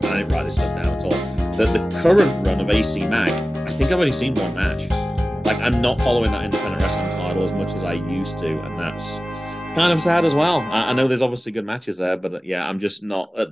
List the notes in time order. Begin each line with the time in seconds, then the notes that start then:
Already playing: G#3 C4 G4
0.02 D#2 G#3 D#4 G4 G#4 C5, snare, closed hi-hat, tambourine
0.30 G1 G4 G#4 C5, kick, snare, open hi-hat
0.56 F1 D#4 F4 G#4 D#5, kick, closed hi-hat, tambourine
0.83 F4 G#4 D#5, kick, closed hi-hat
0.98 F1
1.10 C2 G#3 D#4 F4 G#4 C5 D#5, snare, closed hi-hat, tambourine
1.38 F2 F4 G#4 D#5, kick, closed hi-hat
1.52 snare
1.64 F2 F4 G#4 A#4, kick, closed hi-hat, tambourine
1.90 F4 G#4 D#5, closed hi-hat
2.06 C#2
2.18 C2 G#3 D#4 F4 G#4 C5 D#5, snare, closed hi-hat, tambourine
2.45 C#2 F4 G#4 D#5, kick, snare, closed hi-hat
2.72 D#2 G3 C#4 G4 C#5 D#5, kick, closed hi-hat, tambourine
3.00 G4 C#5 F5, closed hi-hat
3.14 F2
3.26 D#2 A#3 D#4 G4 C#5 D#5, snare, closed hi-hat, tambourine
3.54 G4 C#5 D#5, closed hi-hat
3.68 D#2, snare
3.81 G4 C#5 D#5, kick, closed hi-hat, tambourine
3.96 muted picked electric bass stroke
4.08 D#2 G4 C#5 D#5, closed hi-hat
4.35 A#1 A#3 D#4 G4 C#5 D#5, snare, closed hi-hat, tambourine
4.62 G1 G4 C#5 D#5, kick, snare, closed hi-hat
4.90 G#1 G#3 C4 G4 G#4 C5 G5, kick, closed hi-hat, tambourine
5.17 G#4 C5 G5, kick, closed hi-hat
5.32 F1
5.45 G1 G#3 D#4 G4 G#4 C5 G#5, snare, closed hi-hat, tambourine
5.71 G#4 C5 F5, kick, closed hi-hat
5.86 G#1
5.98 G#1 C4 G#4 C5 G5, kick, closed hi-hat, tambourine
6.14 G1
6.24 C4 G#4 C5 G5, kick, closed hi-hat
6.41 F1
6.52 G#3 C4 D#4 G4 G#4 C5 G5, snare, closed hi-hat, tambourine
6.68 G1
6.79 G#1 G#3 C4 D#4 G4 G#4 C5, kick, crash, tambourine
6.83 G4 C5 G5